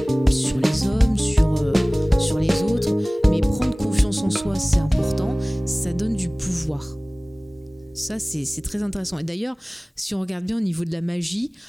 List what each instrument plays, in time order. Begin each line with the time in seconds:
Already playing: marimba A#4
0.08 fingered electric bass C3, tine electric piano D4, closed hi-hat
0.27 kick, closed hi-hat
0.44 tine electric piano D4, snare, closed hi-hat
0.55 fingered electric bass C3
0.63 tine electric piano D#4, snare, closed hi-hat
0.73 fingered electric bass C2
0.81 tine electric piano C4, closed hi-hat
0.92 fingered electric bass C2
1.00 tine electric piano C4, kick, closed hi-hat
1.17 tine electric piano D4, marimba G#4, closed hi-hat
1.37 fingered electric bass G#1, tine electric piano D#4, kick, closed hi-hat
1.56 marimba A4, closed hi-hat
1.66 marimba G#4
1.74 fingered electric bass B1, tine electric piano F4, marimba F4, snare, closed hi-hat
1.85 marimba G#4
1.92 fingered electric bass G#1, tine electric piano D#4, marimba A#4, closed hi-hat
2.11 tine electric piano C#4, marimba B4, kick, closed hi-hat
2.30 tine electric piano D#4, closed hi-hat
2.40 fingered electric bass G#1
2.49 tine electric piano C#4, marimba A#4, snare, closed hi-hat
2.68 fingered electric bass B1, closed hi-hat
2.77 marimba G#4
2.87 fingered electric bass G#2, tine electric piano D#4, closed hi-hat
3.04 tine electric piano F4, marimba A#4, closed hi-hat
3.23 fingered electric bass G#2, tine electric piano D#4, marimba B4, kick, closed hi-hat
3.42 tine electric piano C#4, kick, closed hi-hat
3.61 fingered electric bass G#1, tine electric piano D#4, cross-stick, closed hi-hat
3.80 fingered electric bass G#2, tine electric piano C#4, closed hi-hat
3.99 kick, closed hi-hat
4.17 tine electric piano C#4, closed hi-hat
4.26 fingered electric bass G#2
4.36 tine electric piano D#4, cross-stick, closed hi-hat
4.45 fingered electric bass G#1
4.54 tine electric piano C#4, closed hi-hat
4.63 fingered electric bass G#1
4.73 tine electric piano C#4, kick, closed hi-hat
4.91 fingered electric bass C2, tine electric piano C4, marimba D#5, kick, ride
4.95 tine electric piano D#4 G4
5.03 tine electric piano C5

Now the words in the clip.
sur les hommes, sur, euh, sur les autres, mais prendre confiance en soi, c'est important, ça donne du pouvoir. Ça, c'est très intéressant. Et d'ailleurs, si on regarde bien au niveau de la magie,